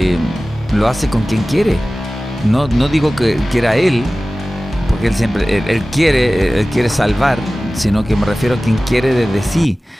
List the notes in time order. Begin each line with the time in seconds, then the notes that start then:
0.02 A1 A2 E3 A3, kick, ride
0.36 D1 D2 A2, ride
0.69 G#1 G#2 D#3 G#3, kick, ride
1.03 D1 D2 A2 D3, kick, ride
1.37 snare, ride
1.70 C2 C3 G3 C4, kick, ride
2.04 ride
2.38 D1 D2 A2, snare, ride
2.71 D1 D2 A2 D3, kick, crash
3.05 ride
3.38 F1 F2 C3 F3, kick, ride
3.72 ride
4.05 G1 G2 D3 G3, kick, snare, ride
4.40 ride
4.72 F1 F2 C3 F3, kick, ride
5.06 C2 C3 G3 C4, kick, ride
5.40 A1 A2 E3 A3, kick, ride
5.74 D1 D2 A2, ride
6.07 G#1 G#2 D#3 G#3, kick, ride
6.41 D1 D2 A2 D3, kick, ride
6.75 snare, ride
7.09 C2 C3 G3 C4, kick, ride
7.45 snare
7.77 D1 D2 A2, mid tom
7.94 floor tom
8.10 D1 D2 A2 D3, kick, crash
8.44 ride
8.77 F1 F2 C3 F3, kick, ride
9.11 ride
9.45 G1 G2 D3 G3, kick, snare, ride